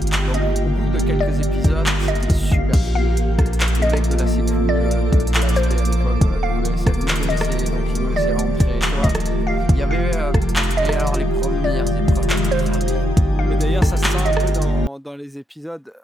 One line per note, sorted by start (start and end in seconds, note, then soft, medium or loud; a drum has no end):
0.00 1.61 G1 loud
0.00 2.70 D3 medium
0.00 0.11 G3 medium
0.00 2.70 A#3 medium
0.00 2.70 F4 medium
0.00 2.70 G4 medium
0.00 0.30 F5 medium
0.00 2.70 F5 medium
0.00 closed hi-hat medium
0.07 closed hi-hat medium
0.12 0.34 G3 medium
0.12 clap loud
0.12 closed hi-hat medium
0.34 0.98 G3 medium
0.34 0.96 D#5 medium
0.34 closed hi-hat medium
0.56 closed hi-hat medium
0.99 1.20 G3 medium
0.99 closed hi-hat medium
1.20 1.85 G3 medium
1.20 2.04 D5 medium
1.43 closed hi-hat medium
1.64 2.27 G1 loud
1.64 kick medium
1.64 closed hi-hat medium
1.86 2.06 G3 medium
1.86 clap loud
1.86 closed hi-hat medium
2.08 2.79 G3 medium
2.08 2.49 D#5 medium
2.08 closed hi-hat soft
2.15 closed hi-hat medium
2.23 closed hi-hat medium
2.30 2.51 G1 loud
2.30 kick medium
2.30 closed hi-hat medium
2.52 2.73 G1 loud
2.52 2.73 F5 medium
2.52 kick medium
2.73 3.18 A#1 loud
2.73 9.65 F3 medium
2.73 2.95 A#3 medium
2.73 6.18 A#3 medium
2.73 6.18 F4 medium
2.73 6.18 A4 medium
2.73 6.18 A4 loud
2.73 9.65 D6 medium
2.73 kick loud
2.73 closed hi-hat medium
2.73 crash loud
2.95 3.59 A#3 medium
2.95 3.78 F5 medium
3.17 3.38 A1 loud
3.17 closed hi-hat medium
3.39 4.27 A#1 loud
3.39 kick loud
3.39 cross-stick medium
3.39 closed hi-hat soft
3.46 closed hi-hat soft
3.53 closed hi-hat medium
3.60 3.82 A#3 medium
3.60 clap loud
3.60 closed hi-hat medium
3.68 closed hi-hat medium
3.75 closed hi-hat medium
3.82 4.47 A#3 medium
3.82 4.43 D#5 medium
3.82 closed hi-hat soft
3.90 cross-stick loud
3.90 closed hi-hat medium
3.97 closed hi-hat medium
4.04 closed hi-hat medium
4.11 closed hi-hat medium
4.18 closed hi-hat medium
4.26 4.71 A1 loud
4.47 4.69 A#3 medium
4.47 closed hi-hat medium
4.69 5.10 A#1 loud
4.69 5.34 A#3 medium
4.69 5.52 D5 medium
4.91 closed hi-hat medium
5.13 6.17 A#1 loud
5.13 kick medium
5.13 closed hi-hat soft
5.20 closed hi-hat soft
5.27 closed hi-hat medium
5.34 5.55 A#3 medium
5.34 clap loud
5.34 closed hi-hat medium
5.42 closed hi-hat medium
5.49 closed hi-hat medium
5.56 8.77 A#3 medium
5.56 6.18 C5 medium
5.56 closed hi-hat soft
5.63 closed hi-hat soft
5.71 closed hi-hat medium
5.78 closed hi-hat medium
5.85 closed hi-hat medium
5.92 closed hi-hat medium
6.21 6.84 D#1 loud
6.21 6.42 D#3 medium
6.21 9.66 A3 medium
6.21 14.87 F4 medium
6.21 9.66 F4 medium
6.21 14.87 G4 medium
6.21 kick loud
6.21 closed hi-hat medium
6.43 7.08 D#3 medium
6.43 7.26 F5 medium
6.65 closed hi-hat medium
6.86 8.56 D#1 loud
6.86 kick medium
6.86 cross-stick medium
6.86 closed hi-hat soft
6.94 closed hi-hat soft
7.01 closed hi-hat medium
7.08 7.29 D#3 medium
7.08 clap loud
7.08 closed hi-hat medium
7.16 closed hi-hat medium
7.23 closed hi-hat medium
7.29 7.94 D#3 medium
7.29 7.91 D#5 medium
7.29 closed hi-hat soft
7.37 cross-stick loud
7.37 closed hi-hat soft
7.45 closed hi-hat medium
7.52 closed hi-hat medium
7.59 closed hi-hat medium
7.66 closed hi-hat medium
7.95 8.16 D#3 medium
7.95 closed hi-hat medium
8.16 8.81 D#3 medium
8.16 9.00 D5 medium
8.39 closed hi-hat medium
8.60 9.02 D#1 loud
8.60 kick loud
8.60 closed hi-hat medium
8.82 9.03 D#3 medium
8.82 clap loud
8.82 closed hi-hat medium
9.03 9.67 D#1 loud
9.03 9.74 D#3 medium
9.03 9.44 D#5 medium
9.03 kick medium
9.03 closed hi-hat medium
9.09 closed hi-hat medium
9.15 cross-stick loud
9.15 closed hi-hat medium
9.20 closed hi-hat medium
9.26 closed hi-hat medium
9.47 9.68 F5 medium
9.69 10.14 F1 loud
9.69 13.14 D#3 medium
9.69 9.89 F3 medium
9.69 13.13 G#3 medium
9.69 13.14 G#3 medium
9.69 13.13 D#4 medium
9.69 kick loud
9.69 closed hi-hat medium
9.90 10.55 F3 medium
9.90 10.74 F5 medium
10.13 10.33 D#1 loud
10.13 closed hi-hat medium
10.34 11.23 F1 loud
10.34 kick loud
10.34 cross-stick medium
10.34 closed hi-hat soft
10.42 closed hi-hat soft
10.49 closed hi-hat medium
10.56 10.77 F3 medium
10.56 clap loud
10.56 closed hi-hat medium
10.63 closed hi-hat medium
10.71 closed hi-hat medium
10.77 11.42 F3 medium
10.77 11.39 D#5 medium
10.77 closed hi-hat soft
10.85 cross-stick loud
10.85 closed hi-hat medium
10.92 closed hi-hat medium
11.00 closed hi-hat medium
11.07 closed hi-hat medium
11.14 closed hi-hat medium
11.21 11.66 D#1 loud
11.43 11.63 F3 medium
11.43 closed hi-hat medium
11.64 12.06 F1 loud
11.64 12.29 F3 medium
11.64 12.47 D5 medium
11.87 closed hi-hat medium
12.08 13.13 F1 loud
12.08 kick medium
12.08 closed hi-hat soft
12.15 closed hi-hat soft
12.23 closed hi-hat medium
12.30 12.50 F3 medium
12.30 clap loud
12.30 closed hi-hat medium
12.37 closed hi-hat medium
12.44 closed hi-hat medium
12.51 13.22 F3 medium
12.51 13.13 C5 medium
12.51 closed hi-hat soft
12.59 closed hi-hat soft
12.66 closed hi-hat medium
12.73 closed hi-hat medium
12.81 closed hi-hat medium
12.88 closed hi-hat medium
13.17 13.80 G1 loud
13.17 14.87 D3 medium
13.17 13.38 G3 medium
13.17 14.87 A#3 medium
13.17 14.87 F5 medium
13.17 kick loud
13.17 closed hi-hat medium
13.39 14.02 G3 medium
13.39 14.22 F5 medium
13.61 closed hi-hat medium
13.82 14.87 G1 loud
13.82 kick loud
13.82 cross-stick loud
13.82 closed hi-hat soft
13.89 closed hi-hat soft
13.97 closed hi-hat medium
14.04 14.25 G3 medium
14.04 clap loud
14.04 closed hi-hat medium
14.11 closed hi-hat medium
14.18 closed hi-hat medium
14.25 14.87 G3 medium
14.25 14.87 D#5 medium
14.25 closed hi-hat soft
14.33 cross-stick loud
14.33 closed hi-hat soft
14.40 closed hi-hat medium
14.47 closed hi-hat medium
14.54 closed hi-hat medium
14.62 closed hi-hat medium